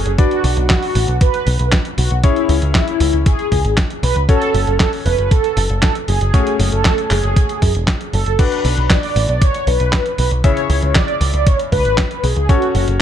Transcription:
Already playing: C#4 F#4 A4 C#5
0.06 F#1 G#4, closed hi-hat
0.18 D4 F#4 B4 D5, kick, closed hi-hat
0.31 closed hi-hat
0.44 B1, open hi-hat
0.57 B1, closed hi-hat
0.70 F#4, kick, snare, clap, closed hi-hat
0.83 open hi-hat
0.95 A1, open hi-hat
1.08 B1, closed hi-hat
1.21 B4, kick, closed hi-hat
1.34 closed hi-hat
1.47 B1, open hi-hat
1.59 B1, closed hi-hat
1.72 kick, snare, clap, closed hi-hat
1.85 closed hi-hat
1.98 B1 F#4, open hi-hat
2.11 B1 F#4, closed hi-hat
2.23 C#4 E4 G#4 C#5, kick, closed hi-hat
2.36 closed hi-hat
2.49 C#2, open hi-hat
2.62 C#2, closed hi-hat
2.75 E4, kick, snare, clap, closed hi-hat
2.88 closed hi-hat
3.00 C#2, open hi-hat
3.13 C#2, closed hi-hat
3.26 G#4, kick, closed hi-hat
3.39 closed hi-hat
3.52 C#2, kick, open hi-hat
3.65 G#1, closed hi-hat
3.77 kick, snare, clap, closed hi-hat
3.90 closed hi-hat
4.03 B1 B4, open hi-hat
4.16 C#2 B4, closed hi-hat
4.29 C#4 F#4 A4 C#5, kick, closed hi-hat
4.42 closed hi-hat
4.54 F#1, open hi-hat
4.67 F#1, closed hi-hat
4.80 A4, kick, snare, clap, closed hi-hat
4.93 open hi-hat
5.05 E1 B4, open hi-hat
5.18 F#1 B4, closed hi-hat
5.31 A4, kick, closed hi-hat
5.44 closed hi-hat
5.57 F#1, open hi-hat
5.70 F#1, closed hi-hat
5.82 A4, kick, snare, clap, closed hi-hat
5.95 closed hi-hat
6.08 F#1 G#4, open hi-hat
6.21 F#1 G#4, closed hi-hat
6.34 A3 C#4 F#4 C#5, kick, closed hi-hat
6.47 closed hi-hat
6.59 F#1, open hi-hat
6.72 F#1 A4, closed hi-hat
6.85 kick, snare, clap, closed hi-hat
6.98 closed hi-hat
7.11 F#1 G#4, clap, open hi-hat
7.24 F#1, closed hi-hat
7.36 kick, closed hi-hat
7.49 closed hi-hat
7.62 F#2, kick, open hi-hat
7.75 E1, closed hi-hat
7.88 kick, snare, clap, closed hi-hat
8.01 closed hi-hat
8.13 F#1 A4, open hi-hat
8.26 F#1, closed hi-hat
8.39 D4 F#4 B4 D5, kick, closed hi-hat, crash
8.52 closed hi-hat
8.65 B1, open hi-hat
8.77 B1, closed hi-hat
8.90 D5, kick, snare, clap, closed hi-hat
9.03 open hi-hat
9.16 A1, open hi-hat
9.29 B1 D5, closed hi-hat
9.41 C#5, kick, closed hi-hat
9.54 closed hi-hat
9.67 B1 B4, open hi-hat
9.80 B1, closed hi-hat
9.93 kick, snare, clap, closed hi-hat
10.06 closed hi-hat
10.18 B1 B4, open hi-hat
10.31 B1, closed hi-hat
10.44 C#3 E4 G#4 C#5 E5, kick, closed hi-hat
10.57 closed hi-hat
10.70 C#2, open hi-hat
10.82 C#2, closed hi-hat
10.95 D5, kick, snare, clap, closed hi-hat
11.08 closed hi-hat
11.21 C#2, open hi-hat
11.34 C#2 D5, closed hi-hat
11.46 C#5, kick, closed hi-hat
11.59 closed hi-hat
11.72 C#2 B4, kick, open hi-hat
11.85 G#1, closed hi-hat
11.98 kick, snare, clap, closed hi-hat
12.11 closed hi-hat
12.23 B1 G#4, open hi-hat
12.36 C#2 G#4, closed hi-hat
12.49 C#4 F#4 A4 C#5, kick, closed hi-hat
12.62 closed hi-hat
12.75 F#1, open hi-hat
12.88 F#1, closed hi-hat

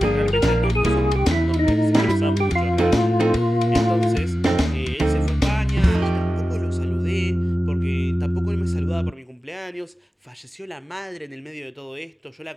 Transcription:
0.01 G1 F3 A#3 D4 G#4, kick, ride
0.28 ride
0.33 A#4
0.42 A#1 F3 A#3 D4, kick, snare, hi-hat pedal, ride
0.64 G4
0.70 ride
0.75 G#4
0.85 C2 G3 A#3 E4, kick, ride
1.11 ride
1.16 G4
1.26 E2, kick, snare, hi-hat pedal, ride
1.31 E4
1.54 ride
1.59 D#4
1.68 A2, kick, ride
1.95 G3 A#3 E4, snare, ride
1.99 E4
2.08 G2, hi-hat pedal
2.37 G4, ride
2.51 F2, kick, ride
2.55 F4
2.78 F3 C4 D#4 A4, ride
2.92 A2, kick, snare, hi-hat pedal, ride
3.20 F3 C4 D#4 A4, ride
3.34 A#2, kick, ride
3.61 ride
3.75 A2, kick, snare, hi-hat pedal, ride
4.03 ride
4.17 F2, kick, ride
4.44 F3 C4 D#4 A4, snare, ride
4.58 D#2, kick, snare, hi-hat pedal, ride
4.86 D#2, ride
5.00 D2 F3 C4 D#4 A4, kick, ride
5.28 ride
5.42 C2, kick, snare, hi-hat pedal, ride
5.69 ride
5.77 F3
5.83 F2 A3, kick, crash
5.95 D#4
6.02 G4

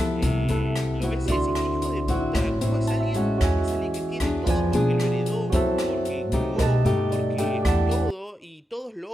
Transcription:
Already playing: C2 F3 B3 E4 G4 A4 B4 E5 A5
0.22 C2 C3, kick, closed hi-hat
0.48 C2 B3 E4 A4, closed hi-hat
0.76 cross-stick, closed hi-hat
1.02 C4 E4 F#4, closed hi-hat
1.26 D2 D3 F#4 D5 E5, kick, closed hi-hat
1.32 C6
1.55 cross-stick, closed hi-hat
1.82 closed hi-hat
2.08 A1 C4 E4 F#4, kick, closed hi-hat
2.34 A1 A2, kick, cross-stick, closed hi-hat
2.61 A1 C4 E4 F#4, closed hi-hat
2.87 A5, closed hi-hat
3.00 E5
3.14 G#3 C#4 F#4, closed hi-hat
3.38 E2 E3 F#4 C#5, kick, cross-stick, closed hi-hat
3.42 E5 G#5
3.68 closed hi-hat
3.94 closed hi-hat
4.20 E2 B3 D4 G#4, kick, cross-stick, closed hi-hat
4.44 F2 F3 F4 B4, kick, closed hi-hat
4.48 D5 G#5
4.72 B2 B3 D4 G#4, closed hi-hat
5.00 cross-stick, closed hi-hat
5.26 closed hi-hat
5.50 F#2 F#3 C4 E4 F#4 A4 C5, kick, closed hi-hat
5.54 E5 A5
5.78 cross-stick, closed hi-hat
6.05 closed hi-hat
6.32 C3 A3 D#4 G4, kick, closed hi-hat
6.56 B1 B2 G4 B4, kick, cross-stick, closed hi-hat
6.60 D#5 A5
6.85 G2 A3 D#4 G4, closed hi-hat
7.12 D5, closed hi-hat
7.38 A3 D4 G4 G5, closed hi-hat
7.63 E2 E3 G4 D5, kick, cross-stick, closed hi-hat
7.67 F#5 A5
7.91 closed hi-hat

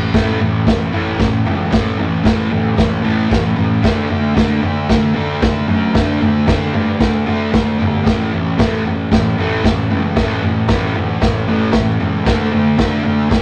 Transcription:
Already playing: A1 A2 E3
0.12 A1 A2 E3 A3, kick, snare, floor tom
0.40 A1 A2 E3, floor tom
0.67 A1 A2 E3, kick, snare, floor tom
0.92 A1 A2 E3 A3, floor tom
1.19 A1 A2 E3, kick, snare, floor tom
1.46 C#2 A2 E3, floor tom
1.71 A1 A2 E3 A3, kick, snare, floor tom
1.98 A1 A2 E3, floor tom
2.24 A1 A2 E3 A3, kick, snare, floor tom
2.50 D2 A2 E3, floor tom
2.77 A1 A2 E3, kick, snare, floor tom
3.03 A1 A2 E3 A3, floor tom
3.30 A1 A2 E3, kick, snare, floor tom
3.56 A1 A2 E3, floor tom
3.82 D2 D3 A3 D4, kick, snare, floor tom
4.08 D2 D3 A3, floor tom
4.35 D2 D3 A3 D4, kick, snare, floor tom
4.62 D2 D3 A3, floor tom
4.89 D2 D3 A3, kick, snare, floor tom
5.14 D2 D3 A3 D4, floor tom
5.42 D2 D3 A3, kick, snare, floor tom
5.68 F#2 D3 A3, floor tom
5.94 D2 D3 A3 D4, kick, snare, floor tom
6.21 D2 D3 A3, floor tom
6.47 D2 D3 A3 D4, kick, snare, floor tom
6.74 G2 D3 A3, floor tom
7.00 D2 D3 A3, kick, snare, floor tom
7.26 D2 D3 A3 D4, floor tom
7.52 D2 D3 A3, kick, snare, floor tom
7.79 G1 D3 A3, floor tom
8.04 A1 A2 E3 A3, kick, snare, floor tom
8.33 A1 A2 E3, floor tom
8.58 A1 A2 E3 A3, kick, snare, floor tom
8.84 A1 A2 E3, floor tom
9.11 A1 A2 E3, kick, snare, floor tom
9.37 A1 A2 E3 A3, floor tom
9.64 A1 A2 E3, kick, snare, floor tom
9.90 C#2 A2 E3, floor tom
10.16 A1 A2 E3 A3, kick, snare, floor tom
10.42 A1 A2 E3, floor tom
10.68 A1 A2 E3, kick, snare, floor tom
10.72 A3
10.95 D2 A2 E3, floor tom
11.21 A1 A2 E3, kick, snare, floor tom
11.47 A1 A2 E3 A3, floor tom
11.72 A1 A2 E3, kick, snare, floor tom
12.00 C#2 A2 E3, floor tom
12.26 D2 D3 A3 D4, kick, snare, floor tom
12.52 D2 D3 A3, floor tom
12.78 D2 D3 A3 D4, kick, snare, floor tom
13.03 D2 D3 A3, floor tom
13.29 D2 D3 A3, kick, snare, floor tom

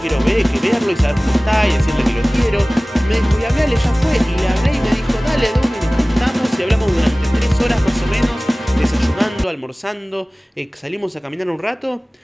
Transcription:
Already playing: E4 G4 A4 C5
0.02 closed hi-hat
0.09 A1, closed hi-hat
0.19 snare
0.27 snare, closed hi-hat
0.38 snare
0.45 C2, snare, closed hi-hat
0.54 snare, closed hi-hat
0.63 snare, closed hi-hat
0.72 snare, closed hi-hat
0.80 snare, closed hi-hat
0.98 C2 D#4 A#4, kick, closed hi-hat
1.09 closed hi-hat
1.17 kick, open hi-hat
1.26 snare
1.34 snare, closed hi-hat
1.52 C2, snare, closed hi-hat
1.63 snare
1.70 closed hi-hat
1.80 kick
1.88 G1, snare, closed hi-hat
1.98 snare
2.06 snare, closed hi-hat
2.16 snare
2.24 snare, closed hi-hat
2.34 snare, closed hi-hat
2.38 snare, closed hi-hat
2.42 kick, closed hi-hat
2.59 kick, closed hi-hat
2.69 snare
2.77 snare, closed hi-hat
2.87 closed hi-hat
2.95 C2, snare, closed hi-hat
3.13 snare, closed hi-hat
3.23 snare
3.31 D#2, kick, closed hi-hat
3.41 closed hi-hat
3.49 kick, open hi-hat
3.58 kick, closed hi-hat
3.67 A#1, closed hi-hat
3.75 kick, open hi-hat
3.84 A1 E4 A4, kick, closed hi-hat
3.94 closed hi-hat
4.02 kick, open hi-hat
4.12 snare
4.20 snare, closed hi-hat
4.38 A1, closed hi-hat
4.49 snare
4.56 closed hi-hat
4.65 kick
4.73 E1, snare, closed hi-hat
4.83 snare
4.92 snare, closed hi-hat
5.02 snare
5.09 snare, closed hi-hat
5.27 snare, closed hi-hat
5.37 snare
5.45 closed hi-hat
5.55 kick
5.63 snare, closed hi-hat
5.74 closed hi-hat
5.81 A1, closed hi-hat
5.91 snare
5.99 snare, closed hi-hat
6.09 snare
6.16 C2, snare, closed hi-hat
6.26 snare, closed hi-hat
6.34 snare, closed hi-hat
6.43 snare, closed hi-hat
6.52 snare, closed hi-hat
6.70 C2 D#4 G4 A#4 C5, kick, closed hi-hat
6.80 closed hi-hat
6.88 kick, open hi-hat
6.98 snare
7.06 snare, closed hi-hat
7.24 C2, closed hi-hat
7.34 snare
7.42 closed hi-hat
7.51 kick
7.60 G1, snare, closed hi-hat
7.69 snare, closed hi-hat
7.77 kick, closed hi-hat
7.88 snare, closed hi-hat
7.95 snare, closed hi-hat
8.05 snare
8.13 closed hi-hat
8.22 snare, closed hi-hat
8.31 snare
8.40 closed hi-hat
8.49 snare, closed hi-hat
8.59 snare
8.67 C2, closed hi-hat
8.76 snare
8.84 snare, closed hi-hat
8.93 snare, closed hi-hat
9.02 D#2, snare, closed hi-hat
9.20 snare, closed hi-hat
9.38 A#1, snare, closed hi-hat

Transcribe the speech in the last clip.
quiero ver, que verlo y saber cómo está, y decirle que lo quiero. Me dijo, y hablale, ya fue, y le hablé y me dijo, dale de una, y nos juntamos, y hablamos durante tres horas más o menos, desayunando, almorzando, eh, salimos a caminar un rato.